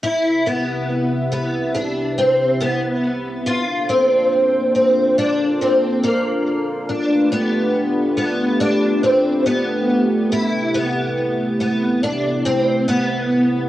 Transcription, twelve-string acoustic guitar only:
X:1
M:4/4
L:1/8
Q:1/4=70
K:C
V:1 name="Twelve-string acoustic guitar"
E B,2 B, D C B,2 | F C2 C D C _B,2 | D B,2 B, D C B,2 | E B,2 B, D C B,2 |]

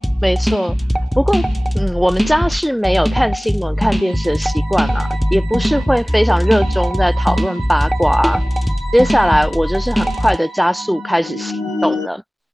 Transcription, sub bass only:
X:1
M:4/4
L:1/16
Q:1/4=139
K:G#m
V:1 name="Sub bass" clef=bass
B,,,4- B,,, z B,,,4 B,,,6 | E,,,3 E,,,3 E,,, z3 =A,,,4- A,,, z | G,,,4- G,,, z G,,,4 G,,,6- | G,,,3 G,,,3 G,,, z C,,6 A,,, z |
B,,,4- B,,, z B,,,4 B,,,6 | E,,,3 E,,,3 E,,, z E,,,6 =A,,, z | z16 |]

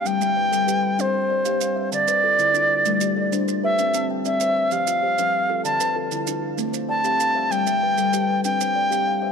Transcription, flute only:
X:1
M:12/8
L:1/8
Q:3/8=129
K:Gmix
V:1 name="Flute"
g6 c6 | d8- d z2 e- | e2 z e3 f6 | a2 z6 a4 |
g6 g6 |]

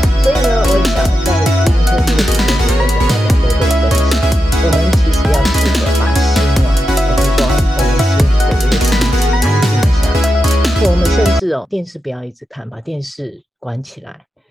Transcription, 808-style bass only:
X:1
M:4/4
L:1/16
Q:"Swing 16ths" 1/4=147
K:C#dor
V:1 name="808-style bass" clef=bass
F,,,3 F,,,3 F,,,3 F,,,3 F,,2 F,,2 | G,,,3 G,,,3 G,,,3 G,,, G,,,3 G,,, G,,2 | C,,3 C,,3 C,,3 C,,3 C,,2 C,,2 | C,,3 C,,3 C,,3 C,,3 C,,2 C,,2 |
F,,,3 F,,,3 F,,,3 F,,,3 F,,,2 F,,2 | G,,,3 G,,,3 G,,,3 G,,,3 G,,2 G,,2 | C,,3 C,,3 C,,3 C,,3 C,,2 C,,2 |]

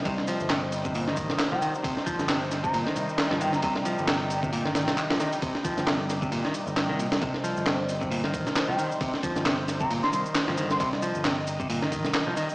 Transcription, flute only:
X:1
M:4/4
L:1/16
Q:"Swing 16ths" 1/4=134
K:Cm
V:1 name="Flute"
z12 z g z2 | z6 z b z6 g b | b z12 z3 | z16 |
z12 z g z2 | z6 z b z c' c' z4 c' | c' z12 z3 |]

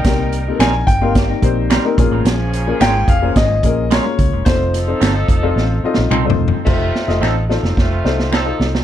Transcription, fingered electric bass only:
X:1
M:4/4
L:1/16
Q:1/4=109
K:Fm
V:1 name="Fingered electric bass" clef=bass
C,,4 B,,,2 G,,,4 B,,,3 z B,,, =A,,, | B,,,4 A,,,2 F,,,2 A,,,2 B,,,3 z D,, =E,,, | F,,,4 G,,,2 F,,,2 =A,,,2 z B,,, C,,2 =E,,, z | F,,,2 z F,,, =A,,,3 F,,, F,,,2 C,,4 C,,2 |]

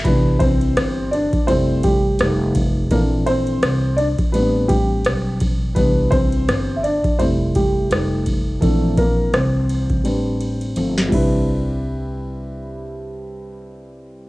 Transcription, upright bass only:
X:1
M:4/4
L:1/16
Q:"Swing 16ths" 1/4=84
K:C
V:1 name="Upright bass" clef=bass
C,,4 G,,,3 z F,,,4 F,,,4 | _B,,,4 C,,3 z A,,,4 =B,,,4 | C,,4 G,,,3 z F,,,4 F,,,4 | _B,,,4 C,,4 A,,,4 G,,,2 C,,2- |
C,,16 |]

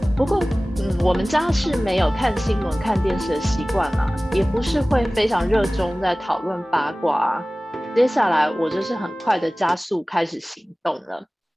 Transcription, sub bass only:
X:1
M:4/4
L:1/16
Q:"Swing 16ths" 1/4=123
K:Am
V:1 name="Sub bass" clef=bass
A,,,3 A,,,3 A,,, z2 E,,, z2 A,,, z A,,, z | A,,,3 A,,,3 A,,, z2 E,,, z2 A,,, z A,,, z | A,,,3 A,,,3 A,,, z2 E,,, z2 G,,,2 A,,, z | z16 |
z16 |]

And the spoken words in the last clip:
不过嗯，我们家是没有看新闻、看电视的习惯啦，也不是会非常热衷在讨论八卦。接下来我就是很快的加速开始行动了，